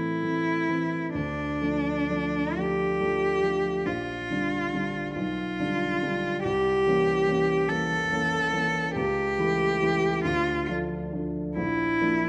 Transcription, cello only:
Already playing: E4
1.15 D4
2.58 G4
3.86 F4
5.15 F4
6.43 G4
7.69 A4
8.96 G4
10.24 F4
11.57 E4

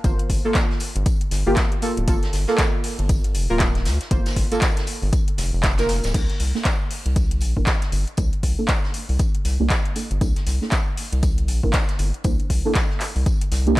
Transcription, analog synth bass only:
0.04 G1
0.30 G1
0.96 G1
1.31 G1
1.46 G1
1.97 D1
2.08 G1
2.33 G1
2.99 G1
3.35 F1
3.50 D1
3.86 D2
4.11 G1
4.36 G1
5.02 G1
5.38 F1
5.53 F1
6.04 D1
6.14 C2
6.40 C2
7.06 C2
7.42 A#1
7.57 G1
7.92 G1
8.18 C2
8.43 C2
9.09 C2
9.45 C2
9.60 C2
10.11 G1
10.21 C2
10.47 C2
11.13 C2
11.48 A#1
11.63 G1
11.99 G1
12.25 C2
12.50 C2
13.16 C2
13.52 C2

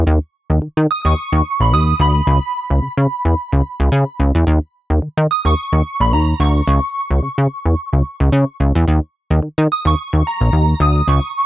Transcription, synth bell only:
0.91 D#6
1.06 C#6
1.61 B5
1.74 D#6
2.01 B5
5.31 D#6
5.46 C#6
6.01 B5
6.13 A#5
6.41 C#6
9.72 D#6
9.87 C#6
10.27 A#5
10.82 D#6
11.09 C#6

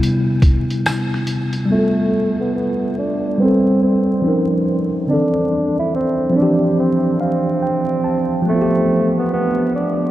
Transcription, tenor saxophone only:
1.72 A3
2.41 B3
2.55 B3
2.98 D4
3.41 C4
3.83 C4
5.10 D4
5.79 E4
5.95 C4
6.37 D4
6.79 C4
7.21 C4
8.49 A3
9.18 B3
9.33 B3
9.76 D4

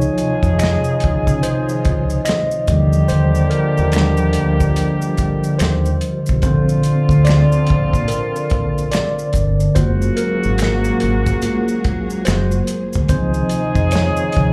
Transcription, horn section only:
Already playing: F3 G#3 D#4 G#4
2.68 D3 G3 A#3 G4
6.43 D3 F3 C4 F4
9.75 C#3 F#3 A#3 F#4
13.08 F3 G#3 D#4 G#4

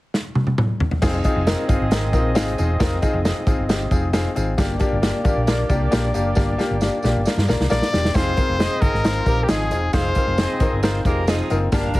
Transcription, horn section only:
1.03 C4 G#4 D#5
4.57 A#3 G4 D5
8.14 C4 G#4 F5
8.59 C4 G#4 D#5
9.04 G#3 F4 C5
9.26 A#3 G4 A#4
9.49 F3 D#4 G#4
9.93 C4 G#4 F5
10.38 C4 G#4 D#5
10.83 G#3 F4 C5
11.05 A#3 G4 A#4
11.28 F3 D#4 G#4
11.72 D4 A#4 F5

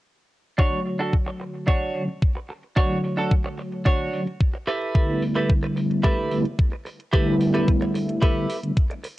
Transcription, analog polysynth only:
0.58 F#3 A3 F#4
1.94 D3 F#3 A3 C#4 F#4
2.75 D3 F#3 A3 F#4
4.13 D3 F#3 A3 C#4 F#4
4.94 D3 G3 A3 B3 E4
6.31 D3 G3 A3 B3 E4
7.12 D3 G3 A3 B3 E4
8.63 D3 G3 A3 B3 D4

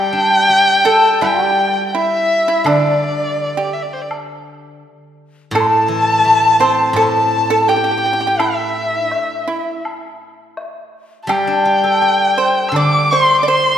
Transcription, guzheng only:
Already playing: G3
0.13 D4
0.50 G4
0.86 A4
1.21 G3
2.64 D3
5.51 A2
5.88 E3
6.25 A3
6.59 C4
6.93 A2
11.27 G3
11.47 D4
11.65 G4
11.84 A4
12.02 D5
12.72 D3

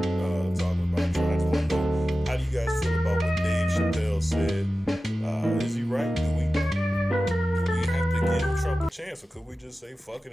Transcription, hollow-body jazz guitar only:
Already playing: F#3 C4 D#4 A4
1.14 F#3 C4 D#4 A4
1.70 F#3 C4 D#4 A4
3.75 E3 A#3 D#4
4.31 E3 A#3 D#4
5.43 E3 A#3 D#4
5.99 A#3 D#4
7.10 G3 B3 F4 A#4
8.22 G3 B3 F4 A#4

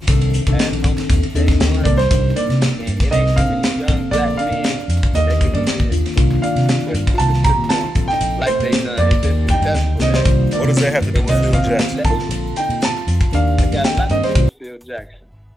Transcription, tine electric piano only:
0.08 D#3 C4 D4 A4
0.47 D#3 C4 D4 A4
1.35 D#3 C4 D4 A4 D#5
1.60 G5
1.86 A5
2.11 F3 D4 D#4 A#4
3.12 F3 C4 D#4 A#4
3.88 D3 A#3 C4 A4
5.15 D3 D#3 A#3 G4
5.91 D#3 A#3 D4 F4
6.16 D#3 A#3 D4 F4
7.18 D#3 A#3 C4 F4
7.94 A#2 C3 C4 A4
9.23 D#3 A#3 G4 D5
9.99 D#3 A#3 D4 G4
10.25 D#3 A#3 D4 F4
11.27 D#3 A#3 C4 F4
12.04 D3 A#3 C4 A4
13.33 D#3 A#3 D4 G4
14.10 D#3 A#3 D4 G4
14.36 D#3 A#3 D4 F4

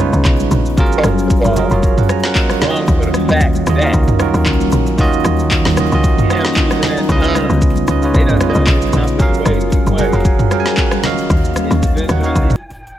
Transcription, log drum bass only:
Already playing: B1
0.13 C#2
0.25 B1
0.51 A#1
0.78 F#1
1.04 F#1
1.45 F#1
1.71 F1
2.88 D#2
3.29 D#2
3.67 D#2
3.93 C#2
4.34 D#2
4.46 C#2
4.72 A#1
4.98 D#2
5.25 D#2
5.66 D#2
5.92 C#2
7.09 C#2
7.50 C#2
7.88 C#2
8.14 B1
8.55 C#2
8.67 B1
8.93 A#1
9.19 F#1
9.46 F#1
9.87 F#1
10.13 F1
11.30 D#2
11.71 D#2
12.09 D#2
12.36 C#2

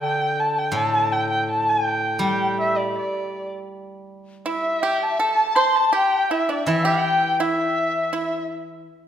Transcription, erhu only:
0.03 G5
0.40 A5
0.58 G5
0.76 A5
1.12 G5
1.30 G5
1.51 A5
1.69 G5
2.23 G5
2.60 E5
2.77 D5
2.98 D5
4.48 E5
4.82 G5
5.02 A5
5.21 A5
5.55 C6
5.76 A5
5.93 G5
6.30 E5
6.49 D5
6.67 E5
6.86 G5
7.40 E5

